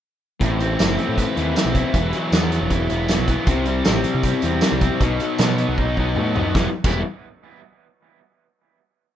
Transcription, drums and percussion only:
0.41 kick, closed hi-hat
0.60 closed hi-hat
0.79 snare, closed hi-hat, tambourine
0.98 closed hi-hat
1.18 kick, closed hi-hat
1.37 closed hi-hat
1.56 snare, closed hi-hat, tambourine
1.75 kick, closed hi-hat
1.94 kick, closed hi-hat
2.13 closed hi-hat
2.32 snare, closed hi-hat, tambourine
2.52 closed hi-hat
2.70 kick, closed hi-hat
2.90 closed hi-hat
3.08 snare, closed hi-hat, tambourine
3.28 kick, closed hi-hat
3.47 kick, closed hi-hat
3.65 closed hi-hat
3.85 snare, closed hi-hat, tambourine
4.04 closed hi-hat
4.23 kick, closed hi-hat
4.42 closed hi-hat
4.61 snare, closed hi-hat, tambourine
4.81 kick, closed hi-hat
5.01 kick, closed hi-hat
5.20 closed hi-hat
5.38 snare, closed hi-hat, tambourine
5.58 closed hi-hat
5.78 kick, high tom
5.97 kick
6.16 mid tom
6.36 floor tom
6.55 kick, snare
6.84 kick, crash

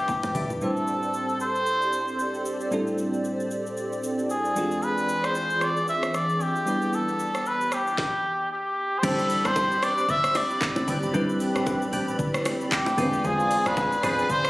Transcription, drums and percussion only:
0.08 kick, high tom, high bongo, shaker
0.23 low bongo, shaker
0.35 mid tom, open hi-hat, low conga, shaker
0.50 floor tom, shaker
0.61 shaker
0.77 shaker
0.87 shaker
1.03 shaker
1.14 shaker
1.29 shaker
1.40 shaker
1.55 shaker
1.66 shaker
1.82 shaker
1.93 shaker
2.08 shaker
2.19 shaker
2.34 shaker
2.45 shaker
2.60 shaker
2.72 shaker
2.87 shaker
2.98 shaker
3.14 shaker
3.24 shaker
3.40 shaker
3.51 shaker
3.66 shaker
3.77 shaker
3.92 shaker
4.03 shaker
4.19 shaker
4.30 shaker
4.45 shaker
4.56 shaker
4.71 shaker
4.82 shaker
4.98 shaker
5.09 shaker
5.24 cross-stick, shaker
5.35 shaker
5.50 shaker
5.61 cross-stick, shaker
5.77 shaker
5.88 shaker
6.03 cross-stick, shaker
6.14 cross-stick, shaker
6.29 shaker
6.40 shaker
6.56 shaker
6.67 shaker
6.82 shaker
6.93 shaker
7.08 shaker
7.19 shaker
7.35 cross-stick, shaker
7.46 shaker
7.61 shaker
7.72 cross-stick, shaker
7.87 shaker
7.98 kick, snare
9.03 kick, crash, low conga, shaker
9.19 shaker
9.30 open hi-hat, shaker
9.45 cross-stick, high bongo, shaker
9.56 kick, high bongo, shaker
9.71 shaker
9.83 cross-stick, open hi-hat, shaker
9.98 shaker
10.09 kick, low conga, shaker
10.24 cross-stick, shaker
10.35 cross-stick, open hi-hat, low bongo, shaker
10.50 shaker
10.61 kick, clap, high bongo, shaker
10.76 low bongo, shaker
10.88 open hi-hat, low conga, shaker
11.03 shaker
11.14 kick, low conga, shaker
11.29 shaker
11.40 open hi-hat, shaker
11.55 cross-stick, high bongo, shaker
11.66 kick, high bongo, shaker
11.82 shaker
11.93 open hi-hat, shaker
12.08 shaker
12.19 kick, low conga, shaker
12.34 cross-stick, shaker
12.45 cross-stick, open hi-hat, low bongo, shaker
12.61 shaker
12.71 kick, clap, high bongo, shaker
12.86 low bongo, shaker
12.98 open hi-hat, low conga, shaker
13.13 shaker
13.24 kick, low conga, shaker
13.40 shaker
13.51 open hi-hat, shaker
13.66 cross-stick, high bongo, shaker
13.77 kick, high bongo, shaker
13.92 shaker
14.03 cross-stick, open hi-hat, shaker
14.19 shaker
14.29 kick, low conga, shaker
14.45 cross-stick, shaker

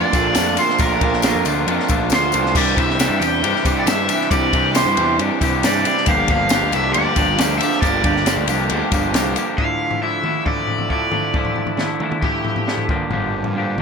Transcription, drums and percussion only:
0.13 kick, ride, tambourine
0.35 snare, ride, tambourine
0.57 ride, tambourine
0.69 snare
0.78 kick, ride, tambourine
1.01 kick, ride
1.13 snare
1.22 snare, ride, tambourine
1.45 ride, tambourine
1.68 ride, tambourine
1.80 snare
1.88 kick, ride, tambourine
2.10 snare, ride, tambourine
2.32 ride, tambourine
2.46 snare
2.55 kick, tambourine, crash
2.77 kick, ride, tambourine
2.90 snare
2.99 snare, ride, tambourine
3.22 ride, tambourine
3.44 ride, tambourine
3.56 snare
3.65 kick, ride, tambourine
3.87 snare, ride, tambourine
4.09 ride, tambourine
4.21 snare
4.31 kick, ride, tambourine
4.53 kick, ride, tambourine
4.75 snare, ride, tambourine
4.97 ride
5.19 ride, tambourine
5.41 kick, ride, tambourine
5.63 snare, ride, tambourine
5.85 ride, tambourine
5.97 snare
6.06 kick, ride, tambourine
6.28 kick, ride, tambourine
6.49 snare, ride, tambourine
6.72 ride, tambourine
6.94 ride, tambourine
7.16 kick, ride, tambourine
7.38 snare, ride, tambourine
7.61 ride, tambourine
7.73 snare
7.82 kick, ride, tambourine
8.04 kick, ride, tambourine
8.16 snare
8.26 snare, ride, tambourine
8.48 ride, tambourine
8.70 ride, tambourine
8.92 kick, ride, tambourine
9.14 snare, ride, tambourine
9.36 ride, tambourine
9.58 kick, floor tom
9.91 floor tom
10.24 mid tom
10.46 kick, floor tom
10.67 floor tom
10.78 floor tom
10.90 kick
11.12 floor tom, mid tom
11.34 kick, floor tom
11.45 floor tom
11.56 floor tom
11.67 floor tom
11.77 snare, mid tom
12.00 mid tom
12.12 mid tom
12.22 kick, floor tom
12.45 floor tom
12.56 floor tom
12.68 snare
12.77 floor tom
12.89 kick, floor tom, mid tom
13.11 floor tom
13.44 floor tom
13.78 mid tom

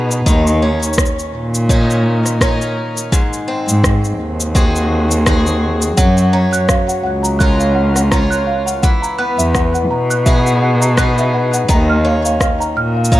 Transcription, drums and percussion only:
0.11 shaker
0.26 kick, shaker
0.47 shaker
0.83 shaker
0.93 shaker
0.98 kick, cross-stick, shaker
1.06 shaker
1.19 shaker
1.55 shaker
1.69 kick, shaker
1.90 shaker
2.26 cross-stick, shaker
2.41 kick, cross-stick, shaker
2.62 shaker
2.97 shaker
3.12 kick, shaker
3.33 shaker
3.69 shaker
3.84 kick, cross-stick, shaker
4.04 shaker
4.40 shaker
4.55 kick, shaker
4.76 shaker
5.11 shaker
5.26 kick, cross-stick, shaker
5.47 shaker
5.82 shaker
5.98 kick, shaker
6.18 shaker
6.53 shaker
6.69 kick, cross-stick, shaker
6.89 shaker
7.25 shaker
7.40 kick, shaker
7.60 shaker
7.96 cross-stick, shaker
8.12 kick, cross-stick, shaker
8.32 shaker
8.68 shaker
8.83 kick, shaker
9.04 shaker
9.39 shaker
9.55 kick, cross-stick, shaker
9.75 shaker
10.11 shaker
10.26 kick, shaker
10.47 shaker
10.82 shaker
10.97 kick, cross-stick, shaker
11.18 shaker
11.54 shaker
11.69 kick, shaker
12.25 shaker
12.40 kick, cross-stick, shaker
12.61 shaker
13.05 shaker
13.12 kick, shaker

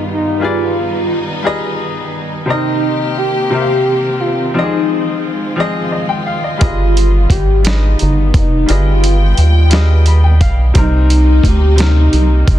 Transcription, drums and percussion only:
6.61 kick, closed hi-hat
6.97 closed hi-hat
7.30 kick, closed hi-hat
7.65 snare, closed hi-hat
7.99 closed hi-hat
8.34 kick, closed hi-hat
8.69 closed hi-hat
9.04 closed hi-hat
9.37 closed hi-hat
9.71 snare, closed hi-hat
10.06 closed hi-hat
10.41 kick, closed hi-hat
10.75 kick, closed hi-hat
11.10 closed hi-hat
11.44 kick, closed hi-hat
11.78 snare, closed hi-hat
12.13 closed hi-hat
12.48 kick, closed hi-hat

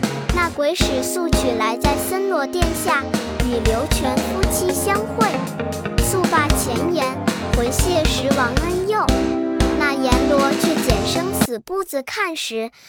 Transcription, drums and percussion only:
0.03 snare, closed hi-hat
0.29 kick, closed hi-hat
0.42 closed hi-hat
0.81 kick, snare, crash
1.33 kick, snare
1.84 kick, snare, crash
2.62 kick, crash
2.88 closed hi-hat
3.14 snare, closed hi-hat
3.40 kick, closed hi-hat
3.65 kick, closed hi-hat
3.91 kick, closed hi-hat
4.17 snare, closed hi-hat
4.43 kick, closed hi-hat
4.69 closed hi-hat
4.82 closed hi-hat
4.95 closed hi-hat
5.21 snare, closed hi-hat
5.47 closed hi-hat
5.72 closed hi-hat
5.98 kick, closed hi-hat
6.24 snare, closed hi-hat
6.50 kick, closed hi-hat
6.76 closed hi-hat
7.02 closed hi-hat
7.28 snare, closed hi-hat
7.53 kick, closed hi-hat
7.79 kick, closed hi-hat
8.05 kick, closed hi-hat
8.31 snare, closed hi-hat
8.57 kick, closed hi-hat
8.70 closed hi-hat
9.09 kick, snare, crash
9.60 kick, snare
10.12 kick, snare, crash
10.38 snare
10.51 snare
10.64 snare
10.77 snare
10.89 kick, crash
11.16 closed hi-hat
11.41 snare, closed hi-hat, tambourine

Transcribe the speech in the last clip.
那鬼使速取来，在森罗殿下与刘全夫妻相会，速罢前言，回谢时王恩佑。那阎罗却捡生死簿子看时，